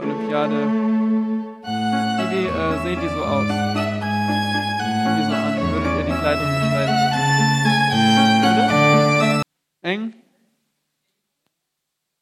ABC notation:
X:1
M:6/8
L:1/8
Q:3/8=77
K:A
V:1 name="Violin"
c4- c z | f'2 e' c' e' d'- | d' f' e' g'3 | f'2 e' c' d' e'- |
e'2 f' a'2 g' | =g'2 f' d'2 e' |]
V:2 name="Violin"
A4- A z | f2 e c e d- | d f e g3 | f2 e c d e- |
e2 f a2 g | =g2 f d2 e |]
V:3 name="Viola"
A,4- A, z | z C C z C C | z D D z D D | z C C z C C |
z A, A, z A, A, | z C C z A, A, |]
V:4 name="Cello" clef=bass
A,4- A, z | A,,3 E,,3 | G,,3 G,,3 | A,,3 E,,3 |
C,3 C,3 | A,,3 D,3 |]